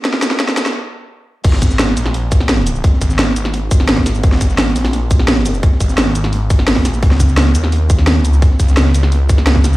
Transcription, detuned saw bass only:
1.45 1.95 G#1 loud
1.97 2.83 A#1 loud
3.02 3.35 G#1 loud
3.36 3.70 G#1 medium
3.71 4.22 G#1 loud
4.24 4.75 G#1 loud
4.76 5.62 A#1 medium
5.81 6.14 G#1 loud
6.15 6.66 G#1 medium
6.68 6.84 G#1 loud
6.85 7.01 A#1 medium
7.03 7.54 C#2 loud
7.55 8.16 D#2 medium
8.16 8.41 D2 medium
8.60 8.93 C#2 loud
8.95 9.28 C#2 medium
9.29 9.76 C#2 loud

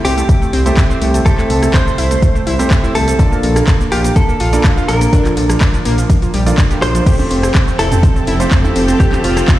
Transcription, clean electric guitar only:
0.05 1.29 G4 loud
1.26 1.74 A4 loud
1.74 2.91 C5 loud
2.95 3.64 A4 loud
3.92 4.14 G4 medium
4.16 4.88 A4 loud
4.88 5.34 A#4 loud
6.82 7.51 C5 loud
7.79 9.04 A4 loud
9.00 9.23 G4 loud
9.24 9.59 F4 medium

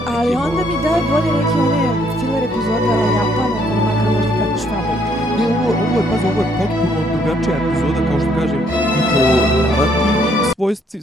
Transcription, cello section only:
2.49 3.51 F#4 medium
3.56 4.07 E4 medium
4.08 4.60 D4 medium
4.61 5.13 E4 medium
5.13 5.66 C#4 medium
5.66 6.68 D4 medium
6.67 8.71 E4 medium
8.71 9.20 F4 medium
9.21 9.72 G4 medium
9.71 10.23 A4 medium
10.22 10.53 B4 loud

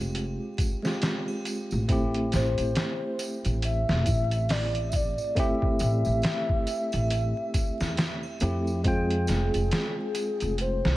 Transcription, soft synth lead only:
2.35 3.16 C5 loud
3.64 4.53 E5 loud
4.51 4.88 D5 loud
4.89 4.97 E5 medium
4.95 5.40 D5 loud
5.38 5.81 E5 loud
5.82 8.38 E5 loud
8.87 10.56 G#4 loud
10.60 10.96 C5 loud

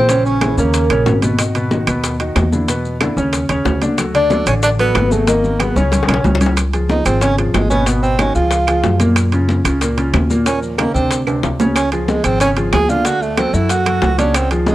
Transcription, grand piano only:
0.09 0.36 C#3 medium
0.09 0.36 C#4 medium
0.09 0.36 C#5 medium
0.41 0.55 E3 medium
0.41 0.55 E4 medium
0.41 0.55 G#4 medium
0.58 0.84 C#3 medium
0.58 0.84 C#4 medium
0.58 0.85 C#5 medium
0.91 1.04 C#3 medium
0.91 1.04 C#4 medium
0.91 1.04 C#5 medium
1.06 1.20 C#3 medium
1.06 1.20 C#4 medium
1.06 1.20 C#5 medium
1.23 1.36 B2 medium
1.23 1.36 B3 medium
1.23 1.36 B4 medium
1.39 1.52 D#3 medium
1.39 1.52 D#4 medium
1.39 1.52 F#4 medium
1.55 1.68 B2 medium
1.55 1.68 B3 medium
1.55 1.69 B4 medium
1.71 1.84 D#3 medium
1.71 1.85 D#4 medium
1.71 1.85 F#4 medium
1.87 2.14 B2 medium
1.87 2.14 B3 medium
1.87 2.14 B4 medium
2.19 2.46 D#3 medium
2.19 2.46 D#4 medium
2.19 2.46 F#4 medium
2.52 2.65 D3 medium
2.52 2.66 D4 medium
2.52 2.66 E4 medium
2.68 2.95 B2 medium
2.68 2.95 B3 medium
2.68 2.95 B4 medium
3.01 3.14 D3 medium
3.01 3.14 D4 medium
3.01 3.14 E4 medium
3.17 3.44 C#3 medium
3.17 3.44 C#4 medium
3.17 3.44 C#5 medium
3.49 3.62 C#3 medium
3.49 3.63 C#4 medium
3.49 3.63 C#5 medium
3.65 3.79 C#3 medium
3.65 3.79 C#4 medium
3.65 3.79 C#5 medium
3.82 3.95 D3 medium
3.82 3.95 D4 medium
3.82 3.95 D5 medium
3.98 4.11 F#3 medium
3.98 4.12 F#4 medium
3.98 4.12 A4 medium
4.14 4.28 D3 medium
4.14 4.28 D4 medium
4.14 4.28 D5 medium
4.30 4.44 F#3 medium
4.30 4.44 F#4 medium
4.30 4.44 A4 medium
4.47 4.73 D3 medium
4.47 4.73 D4 medium
4.47 4.73 D5 medium
4.79 5.06 F#3 medium
4.79 5.06 F#4 medium
4.79 5.06 A4 medium
5.11 5.25 F#3 medium
5.11 5.25 F#4 medium
5.11 5.25 G#4 medium
5.28 5.54 D#3 medium
5.28 5.54 D#4 medium
5.28 5.54 D#5 medium
5.59 5.73 F#3 medium
5.59 5.73 F#4 medium
5.59 5.73 G#4 medium
5.76 6.03 C#3 medium
5.76 6.03 C#4 medium
5.76 6.03 C#5 medium
6.09 6.22 C#3 medium
6.09 6.22 C#4 medium
6.09 6.22 C#5 medium
6.25 6.38 C#3 medium
6.25 6.38 C#4 medium
6.25 6.39 C#5 medium
6.41 6.54 C#3 medium
6.41 6.54 C#4 medium
6.41 6.55 C#5 medium
6.74 7.00 F3 medium
6.74 7.00 F4 medium
6.74 7.00 G#4 medium
7.05 7.19 F3 medium
7.05 7.19 F4 medium
7.05 7.19 G#4 medium
7.21 7.35 C#3 medium
7.21 7.35 C#4 medium
7.21 7.35 C#5 medium
7.38 7.65 F3 medium
7.38 7.64 F4 medium
7.38 7.65 G#4 medium
7.71 7.84 B2 medium
7.71 7.84 B3 medium
7.71 7.84 B4 medium
7.87 8.13 B2 medium
7.87 8.14 B3 medium
7.87 8.14 B4 medium
8.19 8.33 D#3 medium
8.19 8.33 D#4 medium
8.19 8.33 F#4 medium
8.36 8.62 F3 medium
8.36 8.62 F4 medium
8.36 8.62 G#4 medium
8.67 8.94 F3 medium
8.67 8.94 F4 medium
8.67 8.95 G#4 medium
9.00 9.27 A#2 medium
9.00 9.27 A#3 medium
9.00 9.27 A#4 medium
9.33 9.59 C#3 medium
9.33 9.59 C#4 medium
9.33 9.60 F4 medium
9.65 9.79 C#3 medium
9.65 9.79 C#4 medium
9.65 9.79 F4 medium
9.82 9.95 A#2 medium
9.82 9.95 A#3 medium
9.82 9.95 A#4 medium
9.97 10.24 C#3 medium
9.97 10.24 C#4 medium
9.97 10.24 F4 medium
10.30 10.43 A#2 medium
10.30 10.43 A#3 medium
10.30 10.44 A#4 medium
10.46 10.73 A#2 medium
10.46 10.73 A#3 medium
10.46 10.73 A#4 medium
10.79 10.92 C#3 medium
10.79 10.92 C#4 medium
10.79 10.93 D#4 medium
10.96 11.22 C3 medium
10.96 11.22 C4 medium
10.96 11.22 D4 medium
11.27 11.54 C3 medium
11.27 11.54 C4 medium
11.27 11.54 D4 medium
11.60 11.86 C#3 medium
11.60 11.86 C#4 medium
11.60 11.87 C#5 medium
11.92 12.19 F3 medium
11.92 12.19 F4 medium
11.92 12.19 G#4 medium
12.25 12.38 F3 medium
12.25 12.38 F4 medium
12.25 12.38 G#4 medium
12.41 12.54 C#3 medium
12.41 12.54 C#4 medium
12.41 12.54 C#5 medium
12.57 12.83 F3 medium
12.57 12.83 F4 medium
12.57 12.84 G#4 medium
12.89 13.02 D3 medium
12.89 13.02 D4 medium
12.89 13.03 D5 medium
13.05 13.32 D3 medium
13.05 13.32 D4 medium
13.05 13.32 D5 medium
13.38 13.51 F#3 medium
13.38 13.51 F#4 medium
13.38 13.51 A4 medium
13.54 13.80 F#3 medium
13.54 13.81 F#4 medium
13.54 13.81 A4 medium
13.86 14.12 F#3 medium
13.86 14.13 F#4 medium
13.86 14.13 A4 medium
14.18 14.45 C#3 medium
14.18 14.45 C#4 medium
14.18 14.45 C#5 medium
14.51 14.75 F3 medium
14.51 14.75 F4 medium
14.51 14.75 G#4 medium

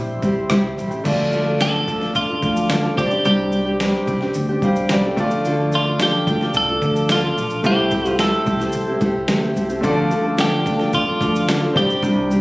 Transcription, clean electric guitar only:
0.00 0.47 G4 medium
1.62 2.12 A4 loud
2.16 2.94 F4 medium
2.98 3.23 G4 medium
3.25 3.76 G4 medium
5.75 5.99 F4 medium
6.02 6.57 G4 loud
6.57 7.11 A4 loud
7.12 7.62 F4 medium
7.66 8.20 G4 loud
8.20 9.25 A4 medium
10.41 10.91 G4 loud
10.95 11.77 F4 loud
11.77 12.02 G4 medium

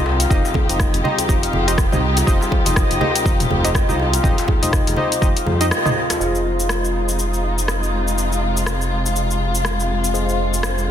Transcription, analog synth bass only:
0.00 0.26 C2 medium
0.31 0.41 F1 loud
0.69 0.87 F1 medium
0.94 1.02 F1 loud
1.29 1.48 F1 medium
1.53 1.87 F1 loud
1.92 2.23 C2 medium
2.27 2.38 F1 loud
2.66 2.84 F1 medium
2.91 2.99 F1 loud
3.26 3.45 F1 medium
3.50 3.83 F1 loud
3.89 4.20 C2 medium
4.24 4.35 F1 loud
4.63 4.80 F1 medium
4.87 4.95 F1 loud
5.22 5.33 F1 loud
5.47 5.71 F2 medium
6.20 10.90 F1 medium

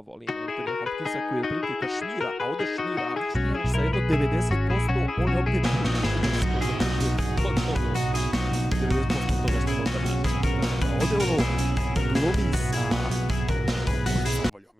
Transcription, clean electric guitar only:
0.29 0.48 D#4 medium
0.29 0.48 F#4 medium
0.48 0.67 E4 soft
0.48 0.67 G#4 medium
0.67 0.86 F#4 soft
0.67 0.86 A#4 medium
0.86 1.04 G#4 soft
0.86 1.05 B4 medium
1.05 1.42 D#4 medium
1.05 1.41 G#4 medium
1.43 1.63 D#4 medium
1.43 1.62 F#4 medium
1.63 1.82 E4 soft
1.63 1.82 G#4 medium
1.82 2.02 D#4 medium
1.82 2.01 F#4 medium
2.02 2.20 E4 soft
2.02 2.20 G#4 medium
2.21 2.40 F#4 soft
2.21 2.39 A#4 medium
2.40 2.58 G#4 medium
2.40 2.59 B4 medium
2.59 2.78 D#4 medium
2.59 2.78 G#4 medium
2.78 2.97 D#4 medium
2.78 2.96 F#4 medium
2.97 3.17 D#4 medium
2.97 3.16 F#4 medium
3.16 3.36 E4 soft
3.16 3.35 G#4 medium
3.35 3.55 C#4 medium
3.35 3.54 F#4 medium
3.55 3.73 E4 soft
3.55 3.74 G#4 medium
3.74 3.93 E4 soft
3.74 3.93 A#4 medium
3.93 4.12 G#4 soft
3.93 4.12 B4 medium
4.13 4.49 E4 medium
4.13 4.48 G#4 medium
4.51 4.70 C#4 medium
4.51 4.69 F#4 medium
4.70 4.89 E4 medium
4.70 4.88 G#4 medium
4.89 5.08 C#4 medium
4.89 5.08 F#4 medium
5.08 5.28 E4 soft
5.08 5.27 G#4 medium
5.27 5.47 C#4 soft
5.27 5.46 F#4 medium
5.46 5.65 E4 soft
5.46 5.64 G#4 medium
5.65 5.85 E4 medium
5.65 5.84 G#4 medium
5.85 6.04 D#4 medium
5.85 6.03 F#4 medium
6.03 6.22 E4 medium
6.03 6.22 G#4 medium
6.23 6.42 E4 medium
6.23 6.42 G#4 medium
6.42 6.62 D#4 medium
6.42 6.61 F#4 medium
6.61 6.81 E4 medium
6.61 6.80 G#4 medium
6.80 7.17 D#4 soft
6.80 7.16 F#4 medium
7.19 7.38 D#4 medium
7.19 7.38 G#4 medium
7.38 7.74 F#4 medium
7.38 7.74 A#4 medium
7.76 7.95 G#4 medium
7.76 7.95 B4 medium
7.95 8.15 D#4 medium
7.95 8.14 F#4 medium
8.14 8.34 E4 soft
8.14 8.33 G#4 medium
8.33 8.70 D#4 soft
8.33 8.69 F#4 medium
8.72 8.90 D#4 medium
8.72 8.90 G#4 medium
8.91 9.10 D#4 medium
8.91 9.09 F#4 medium
9.10 9.46 D#4 medium
9.10 9.46 F#4 medium
9.48 9.67 C#4 medium
9.48 9.67 F#4 medium
9.67 9.87 E4 medium
9.67 9.86 G#4 medium
9.86 10.23 C#4 soft
9.86 10.22 F#4 medium
10.25 10.43 E4 medium
10.25 10.44 G#4 medium
10.44 10.80 F#4 medium
10.44 10.79 A#4 medium
10.82 11.00 G#4 medium
10.82 11.01 B4 medium
11.01 11.20 E4 medium
11.01 11.20 G#4 medium
11.20 11.38 F#4 medium
11.20 11.39 A#4 medium
11.39 11.75 E4 soft
11.39 11.75 G#4 medium
11.77 11.96 E4 medium
11.77 11.96 G#4 medium
11.96 12.15 F#4 medium
11.96 12.15 A#4 medium
12.15 12.52 E4 medium
12.15 12.51 G#4 medium
12.54 12.73 B3 medium
12.54 12.73 F#4 medium
12.73 12.92 E4 soft
12.73 12.92 G#4 medium
12.92 13.28 B3 soft
12.92 13.28 F#4 medium
13.30 13.49 E4 medium
13.30 13.49 G#4 medium
13.49 13.86 F#4 medium
13.49 13.85 A#4 medium
13.87 14.07 G#4 medium
13.87 14.06 B4 medium
14.06 14.25 B3 medium
14.06 14.25 F#4 medium
14.25 14.45 E4 medium
14.25 14.44 G#4 medium
14.44 14.50 B3 medium
14.44 14.50 F#4 medium

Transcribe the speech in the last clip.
volim Antonija Hopkinsa koji je otprilike ka šmira a ode šmira, šmira, šmira. sa jedno 90% on je opet bolji glumac od, od, od ono 90% od toga što možda nađeš na internetu. A ovdje ono glumi sa ono tako kurcoboljom